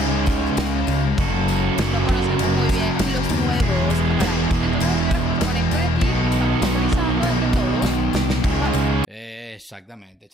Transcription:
Already playing: C#2 C#3 G#3 C#4 D#4 G#4
0.26 G#3 C#4, kick, tambourine, crash
0.56 C#2 C#3 G#3 C#4, snare, tambourine, crash
0.87 C#2, tambourine, crash
1.17 F#1 F#2 C#3 F#3 C#4 F#4 A4, kick, crash
1.48 tambourine, crash
1.77 F#1 F#2 C#3 F#3, snare, tambourine, crash
2.08 F#1 C#3 F#3, kick, tambourine, crash
2.38 F#1, tambourine, crash
2.68 C#3 F#3, kick, tambourine, crash
2.99 F#1 F#2 C#3 F#3, snare, tambourine, crash
3.29 D#2, tambourine, crash
3.58 E1 E2 B2 E3 G#3 B3 E4 G#4, kick, crash
3.89 E1, tambourine, crash
4.19 E1 E2 B2 E3, snare, tambourine, crash
4.49 E1 B2 E3, kick, tambourine, crash
4.80 E1, tambourine, crash
5.10 B2 E3, kick, tambourine, crash
5.40 E1 E2 B2 E3, snare, tambourine, crash
5.71 E1, tambourine, crash
6.00 B1 B2 D#3 F#3 B3 D#4 A4, kick, tambourine, crash
6.32 tambourine, crash
6.61 B1 B2 F#3 B3, snare, tambourine, crash
6.91 B1 F#3 B3, kick, tambourine, crash
7.22 B1, tambourine, crash
7.51 F#3 B3, kick, tambourine, crash
7.82 B1 B2 F#3 B3, snare, tambourine
8.13 C2, snare, tambourine
8.30 snare
8.43 C#2 C#3 G#3 C#4 D#4 G#4, kick, crash
8.73 C#2, tambourine, crash

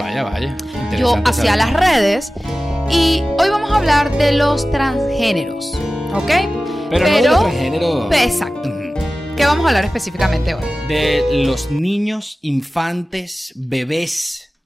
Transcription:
Already playing: G#3 D#4 A#4
0.32 D#2 D#4
0.73 D#2 G#3 D#4 G#4
1.18 D#4
1.29 D4 G4
1.60 G#3 D#4 A#4
2.02 D#4
2.44 C#2 C#3 E4
2.48 A#4
2.86 G#3 E4
2.91 G#4
3.27 C#4
3.69 G#1 E4 A#4
3.74 C#5 D#5
3.78 B4
3.83 A#4 C#5
4.10 G#1 C#4 G#4 B4
4.50 E4
4.92 C#4
5.32 E4
5.73 D2 D3 F4
5.80 A#4
6.14 G#3 F4
6.19 G#4
6.53 A#3
6.67 E4
6.74 G4
6.94 F2 D4 G#4
6.99 G4 C5
7.06 A#4
7.10 G#4 C5
7.33 F2 F4
7.38 A#4
7.43 F4 G#4
7.49 F4 A#4
7.76 D4
8.15 F4
8.55 D4
8.95 D#2 D#3
9.00 D#4 G4
9.37 A#3 G4
9.42 A#4
9.77 D#3 G4
9.82 A#4
10.17 A#1 A#2 B4
10.21 D#5
10.58 A#1 D#3 C#5
10.63 A#4
10.95 A#4 C#5
10.99 A#2 G#4
11.04 B4
11.40 D#3 G4
11.45 A#4

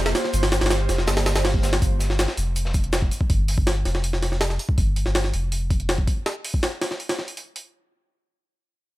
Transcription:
Already playing: F1 A#3 F4 G4 C5
0.06 snare, open hi-hat
0.15 snare, open hi-hat, shaker
0.24 snare
0.33 G1, open hi-hat, shaker
0.43 snare, open hi-hat
0.52 snare, open hi-hat, shaker
0.61 G1, snare, open hi-hat
0.66 snare, open hi-hat
0.70 snare, open hi-hat, shaker
0.89 F1, snare, open hi-hat, shaker
0.98 snare
1.07 G1, snare, open hi-hat, shaker
1.17 snare, open hi-hat
1.26 snare, open hi-hat, shaker
1.35 snare, open hi-hat, shaker
1.45 snare, open hi-hat
1.54 kick
1.63 snare, open hi-hat, shaker
1.73 snare, closed hi-hat, open hi-hat
1.82 G1, kick, open hi-hat, shaker
1.99 snare, open hi-hat, shaker
2.09 snare
2.19 snare, open hi-hat, shaker
2.28 snare
2.37 F1, open hi-hat, shaker
2.56 open hi-hat, shaker
2.65 snare
2.74 kick, open hi-hat, shaker
2.84 closed hi-hat
2.93 snare, open hi-hat, shaker
3.02 kick
3.11 open hi-hat, shaker
3.21 kick
3.30 G1, kick, open hi-hat
3.48 open hi-hat
3.58 G1, kick
3.67 snare, open hi-hat
3.85 F1, snare, open hi-hat
3.95 snare
4.04 open hi-hat
4.13 snare
4.23 snare, open hi-hat
4.32 snare
4.41 snare, open hi-hat
4.50 snare
4.59 open hi-hat
4.69 kick
4.78 G1, kick, open hi-hat
4.96 open hi-hat
5.06 G1, snare
5.15 snare, open hi-hat
5.24 snare
5.34 F1, open hi-hat
5.52 open hi-hat
5.70 kick, open hi-hat
5.80 closed hi-hat
5.89 snare, open hi-hat
5.98 kick
6.07 kick, open hi-hat
6.26 snare, open hi-hat
6.44 open hi-hat
6.54 kick
6.63 snare, open hi-hat
6.81 snare, open hi-hat
6.91 snare
7.00 open hi-hat
7.09 snare, open hi-hat
7.19 snare
7.28 open hi-hat
7.37 open hi-hat
7.56 open hi-hat

